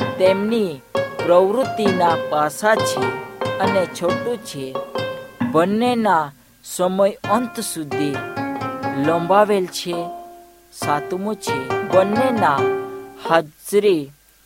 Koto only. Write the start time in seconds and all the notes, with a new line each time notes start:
Already playing: F4 G4
0.00 C5
0.26 A#4
0.97 C#5
1.19 C5
1.65 F5
1.88 C#5
2.10 C5
2.79 C5
3.02 A#4
3.45 C5
3.67 A#4
4.10 C#5
4.98 C5
7.24 F4
7.92 G4
8.14 F4
8.36 C#4
8.61 C4
8.83 C#4
9.04 F4
10.83 G4
11.48 A#4
11.70 G4
11.93 F4
12.16 C#4
12.37 F4
12.58 G4